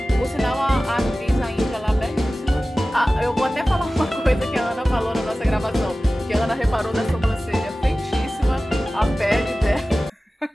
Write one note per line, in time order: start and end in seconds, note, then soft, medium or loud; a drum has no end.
0.00 0.39 F5 loud
0.09 0.23 B1 medium
0.09 0.24 G2 loud
0.09 0.25 D3 medium
0.09 0.25 F3 medium
0.09 0.25 B3 loud
0.09 0.23 F4 loud
0.09 0.22 G4 loud
0.09 kick loud
0.09 closed hi-hat loud
0.23 0.39 F3 soft
0.23 0.39 B3 medium
0.23 0.39 F4 medium
0.23 0.39 G4 medium
0.23 muted upright bass stroke medium
0.23 closed hi-hat medium
0.39 0.53 A1 medium
0.39 0.54 G2 medium
0.39 0.54 D3 medium
0.39 0.54 F3 medium
0.39 0.54 B3 medium
0.39 0.53 F4 medium
0.39 0.52 G4 loud
0.39 0.68 E5 medium
0.39 snare loud
0.39 closed hi-hat medium
0.53 0.67 F3 soft
0.53 0.68 B3 soft
0.53 0.69 F4 soft
0.53 0.68 G4 soft
0.53 muted upright bass stroke medium
0.53 closed hi-hat medium
0.68 0.83 G1 medium
0.68 0.84 F3 medium
0.68 0.84 B3 medium
0.68 0.84 F4 medium
0.68 0.82 G4 medium
0.68 1.24 D5 medium
0.68 kick loud
0.68 closed hi-hat medium
0.83 0.98 F3 soft
0.83 0.99 B3 soft
0.83 0.99 F4 medium
0.83 0.98 G4 medium
0.83 closed hi-hat medium
0.98 1.13 F1 loud
0.98 1.13 G2 medium
0.98 1.13 D3 medium
0.98 1.14 F3 medium
0.98 1.14 B3 medium
0.98 1.13 F4 medium
0.98 1.11 G4 medium
0.98 snare loud
0.98 closed hi-hat medium
1.13 1.27 F3 medium
1.13 1.28 B3 medium
1.13 1.28 F4 medium
1.13 1.28 G4 medium
1.13 closed hi-hat medium
1.28 1.42 G1 medium
1.28 1.43 G2 medium
1.28 1.43 D3 medium
1.28 1.43 F3 medium
1.28 1.44 B3 loud
1.28 1.43 F4 loud
1.28 1.41 G4 loud
1.28 kick loud
1.28 closed hi-hat loud
1.42 1.57 F3 soft
1.42 1.58 B3 medium
1.42 1.58 F4 medium
1.42 1.58 G4 medium
1.42 closed hi-hat medium
1.57 1.72 A1 medium
1.57 1.73 G2 loud
1.57 1.73 D3 medium
1.57 1.73 F3 loud
1.57 1.74 B3 medium
1.57 1.73 F4 loud
1.57 1.71 G4 loud
1.57 snare loud
1.57 closed hi-hat medium
1.72 1.86 F3 medium
1.72 1.87 B3 soft
1.72 1.88 F4 soft
1.72 1.88 G4 medium
1.72 muted upright bass stroke medium
1.72 closed hi-hat medium
1.87 2.03 B1 loud
1.87 2.03 F3 medium
1.87 2.03 B3 medium
1.87 2.02 F4 medium
1.87 2.00 G4 medium
1.87 kick loud
1.87 closed hi-hat medium
2.01 2.17 F3 medium
2.01 2.17 B3 medium
2.01 2.18 F4 medium
2.01 2.17 G4 medium
2.01 muted upright bass stroke medium
2.01 closed hi-hat medium
2.17 2.32 C2 loud
2.17 2.32 G2 medium
2.17 2.32 D3 medium
2.17 2.33 F3 medium
2.17 2.33 B3 medium
2.17 2.32 F4 medium
2.17 2.30 G4 loud
2.17 snare loud
2.17 closed hi-hat loud
2.31 2.47 F3 medium
2.31 2.48 B3 medium
2.31 2.48 F4 medium
2.31 2.47 G4 medium
2.31 muted upright bass stroke medium
2.31 closed hi-hat medium
2.47 2.62 D2 medium
2.47 2.62 D3 medium
2.47 2.62 F#3 loud
2.47 2.63 C4 loud
2.47 2.62 D4 medium
2.47 2.61 A4 medium
2.47 2.77 F#5 medium
2.47 kick loud
2.47 closed hi-hat medium
2.62 2.77 C4 soft
2.62 2.78 D4 soft
2.62 2.77 A4 medium
2.62 muted upright bass stroke medium
2.62 closed hi-hat medium
2.77 2.92 F#2 loud
2.77 2.92 D3 medium
2.77 2.92 F#3 medium
2.77 2.93 C4 medium
2.77 2.92 D4 medium
2.77 2.90 A4 medium
2.77 3.07 B5 medium
2.77 snare loud
2.77 closed hi-hat medium
2.91 3.07 C4 soft
2.91 3.07 D4 soft
2.91 3.06 A4 soft
2.91 muted upright bass stroke medium
2.91 closed hi-hat medium
3.07 3.21 D2 medium
3.07 3.22 F#3 medium
3.07 3.22 C4 medium
3.07 3.22 D4 medium
3.07 3.20 A4 medium
3.07 3.36 A5 loud
3.07 kick loud
3.07 closed hi-hat medium
3.22 3.37 C4 soft
3.22 3.37 D4 medium
3.22 3.37 A4 medium
3.22 muted upright bass stroke medium
3.22 closed hi-hat medium
3.37 3.51 A2 medium
3.37 3.51 D3 medium
3.37 3.52 F#3 medium
3.37 3.52 C4 medium
3.37 3.51 D4 medium
3.37 3.49 A4 medium
3.37 3.66 A5 loud
3.37 snare loud
3.37 closed hi-hat medium
3.51 3.67 C4 soft
3.51 3.67 D4 medium
3.51 3.66 A4 medium
3.51 muted upright bass stroke soft
3.51 closed hi-hat medium
3.66 3.81 G2 medium
3.66 3.81 C3 medium
3.66 3.81 G3 medium
3.66 3.82 A#3 medium
3.66 3.81 E4 medium
3.66 3.79 G4 loud
3.66 3.82 G5 medium
3.66 kick loud
3.66 closed hi-hat medium
3.81 3.96 A#3 soft
3.81 3.96 E4 soft
3.81 3.96 G4 medium
3.81 3.97 E5 loud
3.81 muted upright bass stroke medium
3.81 closed hi-hat medium
3.96 4.10 E2 medium
3.96 4.11 C3 medium
3.96 4.11 G3 medium
3.96 4.11 A#3 medium
3.96 4.11 E4 medium
3.96 4.09 G4 medium
3.96 4.11 D5 medium
3.96 snare loud
3.96 closed hi-hat medium
4.10 4.25 A#3 soft
4.10 4.27 E4 soft
4.10 4.25 G4 soft
4.10 4.41 E5 loud
4.10 muted upright bass stroke medium
4.10 closed hi-hat medium
4.25 4.40 C2 loud
4.25 4.40 G3 medium
4.25 4.41 A#3 medium
4.25 4.41 E4 medium
4.25 4.39 G4 medium
4.25 kick loud
4.25 closed hi-hat medium
4.40 4.56 A#3 soft
4.40 4.56 E4 soft
4.40 4.55 G4 medium
4.40 4.57 D5 medium
4.40 muted upright bass stroke medium
4.40 closed hi-hat medium
4.55 4.69 G#1 medium
4.55 4.70 C3 medium
4.55 4.71 G3 medium
4.55 4.71 A#3 medium
4.55 4.70 E4 medium
4.55 4.69 G4 medium
4.55 4.86 C5 loud
4.55 snare loud
4.55 closed hi-hat medium
4.70 4.86 A#3 soft
4.70 4.86 E4 soft
4.70 4.85 G4 medium
4.70 muted upright bass stroke soft
4.70 closed hi-hat medium
4.85 4.99 G1 medium
4.85 5.00 G2 medium
4.85 5.00 D3 medium
4.85 5.00 F3 medium
4.85 5.00 B3 loud
4.85 4.99 F4 medium
4.85 4.98 G4 loud
4.85 6.90 B4 medium
4.85 kick loud
4.85 closed hi-hat loud
4.99 5.14 F3 soft
4.99 5.14 B3 soft
4.99 5.15 F4 soft
4.99 5.14 G4 medium
4.99 muted upright bass stroke medium
4.99 closed hi-hat medium
5.14 5.29 F1 medium
5.14 5.29 G2 medium
5.14 5.30 D3 medium
5.14 5.30 F3 loud
5.14 5.30 B3 medium
5.14 5.29 F4 medium
5.14 5.27 G4 loud
5.14 snare loud
5.14 closed hi-hat medium
5.29 5.42 F3 soft
5.29 5.43 B3 medium
5.29 5.44 F4 medium
5.29 5.44 G4 medium
5.29 muted upright bass stroke soft
5.29 closed hi-hat medium
5.43 5.59 G1 medium
5.43 5.59 F3 medium
5.43 5.59 B3 medium
5.43 5.58 F4 medium
5.43 5.57 G4 medium
5.43 kick loud
5.43 closed hi-hat medium
5.58 5.73 F3 medium
5.58 5.74 B3 medium
5.58 5.74 F4 medium
5.58 5.74 G4 medium
5.58 muted upright bass stroke medium
5.58 closed hi-hat medium
5.74 5.89 A1 loud
5.74 5.89 G2 medium
5.74 5.89 D3 medium
5.74 5.89 F3 loud
5.74 5.90 B3 medium
5.74 5.88 F4 medium
5.74 5.87 G4 medium
5.74 snare loud
5.74 closed hi-hat medium
5.88 6.03 F3 medium
5.88 6.04 B3 medium
5.88 6.04 F4 medium
5.88 6.04 G4 medium
5.88 muted upright bass stroke medium
5.88 closed hi-hat medium
6.03 6.18 B1 loud
6.03 6.19 G2 loud
6.03 6.19 D3 loud
6.03 6.19 F3 loud
6.03 6.19 B3 loud
6.03 6.19 F4 loud
6.03 6.17 G4 loud
6.03 kick loud
6.03 closed hi-hat medium
6.19 6.34 F3 soft
6.19 6.35 B3 medium
6.19 6.34 F4 medium
6.19 6.34 G4 medium
6.19 muted upright bass stroke soft
6.19 closed hi-hat medium
6.34 6.48 D2 loud
6.34 6.49 G2 medium
6.34 6.49 D3 loud
6.34 6.49 F3 loud
6.34 6.49 B3 loud
6.34 6.48 F4 loud
6.34 6.47 G4 loud
6.34 snare loud
6.34 closed hi-hat medium
6.48 6.62 F3 medium
6.48 6.63 B3 medium
6.48 6.64 F4 medium
6.48 6.63 G4 medium
6.48 muted upright bass stroke medium
6.48 closed hi-hat medium
6.63 6.78 F2 loud
6.63 6.78 F3 medium
6.63 6.79 B3 medium
6.63 6.78 F4 medium
6.63 6.77 G4 medium
6.63 kick loud
6.63 closed hi-hat medium
6.78 6.93 F3 soft
6.78 6.93 B3 medium
6.78 6.94 F4 medium
6.78 6.93 G4 medium
6.78 muted upright bass stroke medium
6.78 closed hi-hat medium
6.93 7.08 G2 medium
6.93 7.08 A2 medium
6.93 7.08 D3 medium
6.93 7.09 F3 medium
6.93 7.08 B3 medium
6.93 7.08 F4 medium
6.93 7.06 G4 loud
6.93 snare medium
7.07 7.22 F3 soft
7.07 7.23 B3 medium
7.07 7.23 F4 medium
7.07 7.23 G4 medium
7.07 muted upright bass stroke medium
7.07 floor tom medium
7.22 7.38 G2 medium
7.22 7.38 G2 loud
7.22 7.38 D3 medium
7.22 7.38 F3 medium
7.22 7.38 B3 loud
7.22 7.37 F4 medium
7.22 7.36 G4 medium
7.22 7.53 F5 medium
7.22 kick loud
7.22 closed hi-hat medium
7.37 7.52 F3 soft
7.37 7.53 B3 soft
7.37 7.53 F4 soft
7.37 7.52 G4 soft
7.37 muted upright bass stroke medium
7.37 closed hi-hat medium
7.52 7.67 F2 medium
7.52 7.67 G2 medium
7.52 7.68 D3 medium
7.52 7.68 F3 medium
7.52 7.68 B3 medium
7.52 7.67 F4 medium
7.52 7.66 G4 medium
7.52 7.83 A5 loud
7.52 snare loud
7.52 closed hi-hat medium
7.67 7.80 F3 soft
7.67 7.82 B3 soft
7.67 7.83 F4 soft
7.67 7.82 G4 medium
7.67 muted upright bass stroke medium
7.67 closed hi-hat medium
7.81 7.97 D2 medium
7.81 7.97 F3 medium
7.81 7.98 B3 medium
7.81 7.97 F4 medium
7.81 7.95 G4 medium
7.81 8.12 G5 loud
7.81 kick medium
7.81 closed hi-hat medium
7.97 8.12 F3 soft
7.97 8.12 B3 soft
7.97 8.13 F4 medium
7.97 8.12 G4 medium
7.97 closed hi-hat medium
8.12 8.27 C2 medium
8.12 8.27 G2 medium
8.12 8.27 D3 medium
8.12 8.27 F3 medium
8.12 8.27 B3 medium
8.12 8.26 F4 medium
8.12 8.25 G4 medium
8.12 8.26 G5 loud
8.12 snare loud
8.12 closed hi-hat medium
8.26 8.42 F3 soft
8.26 8.42 B3 soft
8.26 8.42 F4 medium
8.26 8.42 G4 medium
8.26 8.42 G5 medium
8.26 closed hi-hat medium
8.42 8.57 B1 medium
8.42 8.57 G2 medium
8.42 8.57 D3 medium
8.42 8.57 F3 medium
8.42 8.57 B3 loud
8.42 8.56 F4 loud
8.42 8.55 G4 medium
8.42 8.57 F5 medium
8.42 kick loud
8.42 closed hi-hat medium
8.56 8.71 F3 soft
8.56 8.71 B3 soft
8.56 8.72 F4 medium
8.56 8.72 G4 medium
8.56 8.71 E5 medium
8.56 muted upright bass stroke medium
8.56 closed hi-hat medium
8.71 8.86 A1 medium
8.71 8.87 G2 medium
8.71 8.87 D3 medium
8.71 8.87 F3 medium
8.71 8.87 B3 medium
8.71 8.86 F4 medium
8.71 8.85 G4 medium
8.71 8.86 F5 medium
8.71 snare loud
8.71 closed hi-hat medium
8.86 9.00 F3 soft
8.86 9.01 B3 soft
8.86 9.02 F4 medium
8.86 9.01 G4 soft
8.86 9.02 G5 loud
8.86 muted upright bass stroke medium
8.86 closed hi-hat medium
9.01 9.16 G1 loud
9.01 9.17 F3 medium
9.01 9.17 B3 medium
9.01 9.17 F4 medium
9.01 9.15 G4 medium
9.01 9.32 D5 medium
9.01 kick loud
9.01 closed hi-hat medium
9.17 9.32 F3 soft
9.17 9.32 B3 soft
9.17 9.32 F4 medium
9.17 9.32 G4 medium
9.17 muted upright bass stroke medium
9.17 closed hi-hat medium
9.31 9.46 A1 medium
9.31 9.47 G2 medium
9.31 9.47 D3 medium
9.31 9.47 F3 medium
9.31 9.47 B3 medium
9.31 9.46 F4 medium
9.31 9.45 G4 loud
9.31 9.44 E5 loud
9.31 snare loud
9.31 closed hi-hat medium
9.46 9.60 F3 soft
9.46 9.61 B3 soft
9.46 9.61 F4 medium
9.46 9.61 G4 medium
9.46 9.92 E5 medium
9.46 muted upright bass stroke medium
9.46 closed hi-hat medium
9.60 9.75 B1 medium
9.60 9.76 G2 medium
9.60 9.76 D3 loud
9.60 9.76 F3 loud
9.60 9.77 B3 loud
9.60 9.76 F4 medium
9.60 9.74 G4 loud
9.60 kick loud
9.60 closed hi-hat loud
9.75 9.90 F3 soft
9.75 9.91 B3 soft
9.75 9.91 F4 medium
9.75 9.91 G4 medium
9.75 muted upright bass stroke medium
9.75 closed hi-hat medium
9.90 10.05 D2 medium
9.90 10.06 G2 medium
9.90 10.06 D3 medium
9.90 10.06 F3 medium
9.90 10.07 B3 medium
9.90 10.05 F4 medium
9.90 10.04 G4 loud
9.90 10.10 D5 medium
9.90 snare loud
9.90 closed hi-hat loud
10.06 muted upright bass stroke medium
10.06 closed hi-hat medium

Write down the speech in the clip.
Por sinal, a, a atriz, a Índia lá, belíssima. Ah, eu vou até falar uma coisa que a Ana falou na nossa gravação. Que a Ana reparou da sobrancelha feitíssima, a pele dela.